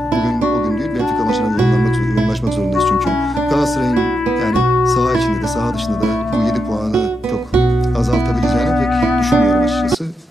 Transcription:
Already playing: upright bass B1, clarinet D4
0.12 nylon-string guitar E4
0.41 nylon-string guitar D4, clarinet F#4
0.71 clarinet E4
0.99 clarinet D4, nylon-string guitar F#4
1.29 nylon-string guitar B3
1.57 upright bass B1, clarinet E4, nylon-string guitar F#4
2.17 nylon-string guitar E4
2.47 nylon-string guitar D4
2.75 clarinet F#4
3.04 clarinet C#4, nylon-string guitar E4
3.34 clarinet D4, nylon-string guitar D4
3.93 clarinet E4, nylon-string guitar F#4
4.26 nylon-string guitar B3
4.53 upright bass B1, clarinet F#4, nylon-string guitar F#4
5.14 nylon-string guitar E4, clarinet E4
5.44 nylon-string guitar D4, clarinet D4
5.74 clarinet A3
6.03 nylon-string guitar E4
6.33 nylon-string guitar D4
6.94 nylon-string guitar F#4
7.24 nylon-string guitar B3
7.52 upright bass B1, clarinet B3, nylon-string guitar F#4
8.13 nylon-string guitar E4
8.43 nylon-string guitar D4
9.02 nylon-string guitar E4
9.32 nylon-string guitar D4
9.91 clarinet C#4

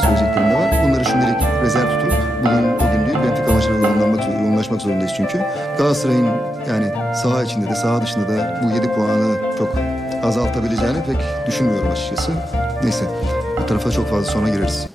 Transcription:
0.03 nylon-string guitar A2, charango E4 A4 C#5 E5 A5, flute G5, bombo low, shaker
0.09 flute E5
0.35 nylon-string guitar E3 A3 C#4, charango E4 A4 E5 A5, bombo rim
0.55 charango E4 A4 A5
0.72 nylon-string guitar E2, charango E4 A4 C#5 E5 A5, bombo low, shaker
1.05 nylon-string guitar E3 A3 C#4, charango E4 A4 E5 A5, flute G5, bombo rim
1.24 charango E4 A4 A5
1.39 nylon-string guitar D3, charango A4 D5 F5, flute D5, bombo low, shaker
1.74 nylon-string guitar A3 D4 F4, charango A4 D5 F5, bombo rim
1.93 charango D5 F5
2.09 nylon-string guitar A2, charango A4 D5 F5, bombo low, shaker
2.44 nylon-string guitar A3 D4 F4, charango A4 D5 F5, flute F5, bombo rim
2.62 flute C5, charango D5 F5
2.79 nylon-string guitar D3, charango A4 D5 F5, flute D5, bombo low, shaker
3.13 nylon-string guitar A3 D4 F4, charango A4 D5 F5, flute C5, bombo rim
3.31 charango D5 F5
3.48 nylon-string guitar A2, charango A4 D5 F5, bombo low, shaker
3.82 nylon-string guitar A3 D4 F4, charango A4 D5 F5, bombo rim, shaker
4.00 charango D5 F5
4.17 nylon-string guitar C3, charango E4 G4 C5 E5 G5, flute E5
4.50 nylon-string guitar E4, charango E4 C5 E5 G5
4.70 charango E4 C5 G5
4.85 charango E4 G4 C5 E5 G5, nylon-string guitar G4, flute E5
5.19 nylon-string guitar E4, charango E4 C5 E5 G5, flute D5
5.40 charango E4 C5 G5
5.54 nylon-string guitar D3, charango A4 D5 F5, flute D5
5.89 nylon-string guitar D4, charango A4 D5 F5, flute D5
5.96 flute C5
6.07 charango D5 F5
6.23 nylon-string guitar F4, charango A4 D5 F5
6.54 flute F5
6.59 nylon-string guitar D4, charango A4 D5 F5
6.63 flute D5
6.77 charango D5 F5
6.93 nylon-string guitar A#2, charango A#4 D5 F5
6.97 flute F5 G5
7.28 nylon-string guitar A#3, charango A#4 D5 F5
7.48 charango D5 F5
7.64 nylon-string guitar D4, charango A#4 D5 F5
7.68 flute F5 G5
8.00 nylon-string guitar A#3, charango A#4 D5 F5, flute D5
8.19 charango D5 F5
8.35 nylon-string guitar F2, charango A4 C5 F5, flute F5
8.69 nylon-string guitar A3, charango A4 C5, flute C5
8.73 charango F5
8.89 charango C5 F5
9.05 nylon-string guitar C4, charango A4 C5 F5
9.39 nylon-string guitar A3, charango A4 C5
9.43 charango F5
9.58 charango C5 F5
9.73 nylon-string guitar C3, charango E4 G4 C5 E5 G5, flute E5, bombo low
10.09 nylon-string guitar C4, charango E4 C5 E5 G5
10.26 charango E4 C5 G5
10.43 nylon-string guitar E4, charango E4 G4 C5 E5 G5, bombo low
10.78 nylon-string guitar C4, charango E4 C5 E5 G5, flute D5, bombo rim, bombo low
10.96 charango E4 C5 G5, bombo low
11.13 nylon-string guitar D3, charango A4 D5 F5, flute D5, bombo low
11.48 nylon-string guitar D4, charango A4 D5 F5
11.52 flute C5
11.66 charango D5 F5
11.83 nylon-string guitar F4, charango A4 D5 F5, bombo low
12.18 nylon-string guitar D4, charango A4 D5 F5, bombo rim, bombo low
12.36 charango D5 F5, bombo low
12.53 nylon-string guitar A#2, charango A#4 D5 F5, flute F5, bombo low
12.75 flute D5
12.88 nylon-string guitar D4, charango A#4 D5 F5, flute C5
13.05 flute A#4, charango D5 F5
13.21 nylon-string guitar F4, charango A#4 D5 F5, flute C5, bombo low
13.42 flute A#4
13.57 nylon-string guitar D4, charango A#4 D5 F5, flute C5, bombo rim, bombo low
13.75 charango D5 F5, bombo low
13.92 nylon-string guitar D3, charango A4 D5 F5, flute D5, bombo low
14.28 nylon-string guitar D4, charango A4 D5 F5, bombo rim, bombo low
14.44 charango D5 F5
14.61 nylon-string guitar F4, charango A4 D5 F5, bombo low

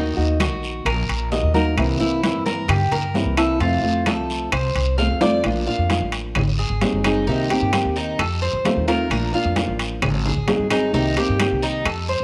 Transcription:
Already playing: upright bass D#2, nylon-string guitar D#3 A#3 D#4 F#4, cuban tres D#4
0.17 upright bass D#2, nylon-string guitar A#3 D#4 F#4, high conga
0.40 nylon-string guitar D#3 A#3 D#4 F#4, cuban tres F#4, high conga, high timbale, short guiro, claves
0.51 upright bass A#1
0.63 high conga, short guiro
0.85 upright bass A#1, cuban tres A#4, muted nylon-string guitar stroke, high conga, high timbale, long guiro, claves
1.08 upright bass A#1, high conga, high timbale
1.32 nylon-string guitar D#3 A#3 D#4 F#4, cuban tres D#5, high conga, low timbale, short guiro
1.43 upright bass D#2
1.54 nylon-string guitar A#3 D#4 F#4, cuban tres A#4, high conga, short guiro
1.77 upright bass C2, nylon-string guitar C3 E3 A#3 C4 E4, high conga, high timbale, long guiro, claves
2.00 upright bass C2, nylon-string guitar E3 A#3 C4 E4, cuban tres E4, high conga
2.23 nylon-string guitar E3 A#3 C4 E4, high conga, high timbale, short guiro
2.34 upright bass G2
2.46 cuban tres A#4, high conga, short guiro
2.68 upright bass G2, cuban tres G4, muted nylon-string guitar stroke, high conga, low conga, high timbale, long guiro, claves
2.92 upright bass G2, cuban tres A#4, high conga, low conga, high timbale
3.14 nylon-string guitar E3 A#3 C4 E4, high conga, low timbale, short guiro
3.26 upright bass C2
3.37 nylon-string guitar E3 A#3 C4 E4, cuban tres A4, high conga, high timbale, short guiro, claves
3.60 upright bass F2, nylon-string guitar C3 F3 A3 C4 F4, cuban tres F4, high conga, high timbale, long guiro
3.83 upright bass F2, nylon-string guitar F3 A3 C4 F4, high conga
4.06 nylon-string guitar F3 A3 C4 F4, cuban tres A4, high conga, high timbale, short guiro, claves
4.18 upright bass C2
4.30 high conga, short guiro
4.52 upright bass C2, cuban tres C5, muted nylon-string guitar stroke, high conga, high timbale, long guiro, claves
4.75 upright bass C2, high conga, high timbale
4.98 nylon-string guitar F3 A3 C4 F4, cuban tres F5, high conga, low timbale, short guiro
5.10 upright bass F2
5.21 nylon-string guitar F3 A3 C4 F4, cuban tres D5, high conga, high timbale, short guiro
5.44 upright bass A#1, nylon-string guitar F3 A#3 D4 F4, high conga, high timbale, long guiro, claves
5.67 nylon-string guitar A#3 D4 F4, cuban tres F5, high conga
5.78 upright bass F2
5.90 nylon-string guitar F3 A#3 D4 F4, high conga, high timbale, low timbale, short guiro
6.00 upright bass A1
6.12 high conga, high timbale, short guiro
6.35 upright bass G#1, muted nylon-string guitar stroke, high conga, low conga, high timbale, long guiro, claves
6.59 cuban tres G#4, high conga
6.70 upright bass G#1
6.81 nylon-string guitar F#3 C4 D#4 G#4, high conga, high timbale, low timbale, short guiro
6.93 upright bass F#1
7.04 nylon-string guitar F#3 C4 D#4 G#4, cuban tres D#4, high conga, high timbale, short guiro, claves
7.27 upright bass C2, nylon-string guitar C3 D#3 A#3 C4 G4, cuban tres D#4, long guiro
7.50 nylon-string guitar D#3 A#3 C4 G4, cuban tres G4, high conga, high timbale
7.61 upright bass G2
7.73 nylon-string guitar D#3 A#3 C4 G4, high conga, high timbale, low timbale, short guiro, claves
7.85 upright bass D#2
7.96 cuban tres D#4, short guiro
8.19 upright bass F2, cuban tres A4, muted nylon-string guitar stroke, high conga, high timbale, long guiro, claves
8.42 cuban tres C5, high conga
8.53 upright bass F2
8.65 nylon-string guitar D#3 A3 C4 F4, high conga, high timbale, low timbale, short guiro
8.76 upright bass D#2
8.88 nylon-string guitar D#3 A3 C4 F4, cuban tres A#4, high timbale, short guiro
9.10 upright bass A#1, nylon-string guitar F3 A#3 D4 F4, high conga, high timbale, long guiro, claves
9.33 nylon-string guitar A#3 D4 F4, cuban tres F5, high conga
9.45 upright bass F2
9.56 nylon-string guitar F3 A#3 D4 F4, high conga, high timbale, low timbale, short guiro
9.68 upright bass A1
9.79 high conga, high timbale, short guiro
10.02 upright bass G#1, muted nylon-string guitar stroke, high conga, low conga, high timbale, long guiro, claves
10.25 cuban tres G#4, high conga, low conga
10.37 upright bass G#1
10.48 nylon-string guitar F#3 C4 D#4 G#4, high conga, high timbale, low timbale, short guiro
10.59 upright bass G#1
10.70 nylon-string guitar F#3 C4 D#4 G#4, cuban tres D#4, high conga, high timbale, short guiro, claves
10.93 upright bass C2, nylon-string guitar C3 D#3 A#3 C4 G4, cuban tres D#4, long guiro
11.17 nylon-string guitar D#3 A#3 C4 G4, cuban tres G4, high conga, high timbale
11.29 upright bass G2
11.40 nylon-string guitar D#3 A#3 C4 G4, high conga, high timbale, low timbale, short guiro, claves
11.51 upright bass C2
11.62 cuban tres D#4, short guiro
11.85 upright bass F2, cuban tres A4, muted nylon-string guitar stroke, high conga, high timbale, long guiro, claves
12.09 cuban tres C5, high conga
12.20 upright bass F2

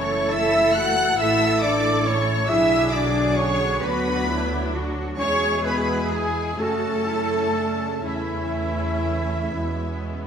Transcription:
Already playing: double bass section F#1, trombone section E3 A3, viola section A3 E4, french horn section C#4, cello section A4, trumpet section C#5, violin section C#5 C#6, flute section C#5, oboe C#5, clarinet C#5
0.30 french horn section E4, trumpet section E5, oboe E5, clarinet E5, flute section E5, violin section E5 E6
0.74 french horn section F#4, oboe F#5, trumpet section F#5, clarinet F#5, violin section F#5 F#6, flute section F#5
1.17 double bass section A1, viola section A3 E4, french horn section E4, cello section A4, clarinet E5, trumpet section E5, oboe E5, violin section E5 E6, flute section E5
1.62 french horn section D4, clarinet D5, trumpet section D5, oboe D5, violin section D5 D6, flute section D5
2.05 french horn section C#4, clarinet C#5, trumpet section C#5, flute section C#5, oboe C#5, violin section C#5 C#6
2.47 double bass section B1, trombone section D3 F#3, viola section F#3 D4, french horn section E4, cello section G#4, clarinet E5, violin section E5 E6, trumpet section E5, oboe E5, flute section E5
2.91 french horn section D4, flute section D5, violin section D5 D6, trumpet section D5, oboe D5, clarinet D5
3.35 french horn section C#4, trumpet section C#5, violin section C#5 C#6, flute section C#5, oboe C#5, clarinet C#5
3.80 double bass section D2, viola section F#3 D4, french horn section B3, cello section F#4, trumpet section B4, flute section B4, violin section B4 B5, oboe B4, clarinet B4
4.27 cello section E4
4.73 cello section F#4
5.17 double bass section E2, trombone section B2 G#3, viola section G#3 E4, french horn section C#4, cello section G#4, trumpet section C#5, flute section C#5, oboe C#5, violin section C#5 C#6, clarinet C#5
5.63 french horn section B3, flute section B4, trumpet section B4, clarinet B4, oboe B4, violin section B4 B5
6.10 french horn section G#3, flute section G#4, violin section G#4 G#5, clarinet G#4, trumpet section G#4, oboe G#4
6.57 double bass section F#2, trombone section C#3 A3, french horn section A3, viola section A3 C#4, cello section F#4, flute section A4, trumpet section A4, clarinet A4, oboe A4, violin section A4 A5
7.08 cello section E4
7.56 cello section D4
8.03 double bass section E2, french horn section E3, viola section A3 C#4, cello section C#4, flute section E4, clarinet E4, trumpet section E4, violin section E4 E5, oboe E4
9.54 double bass section E2, trombone section B2 G#3, viola section G#3 B3

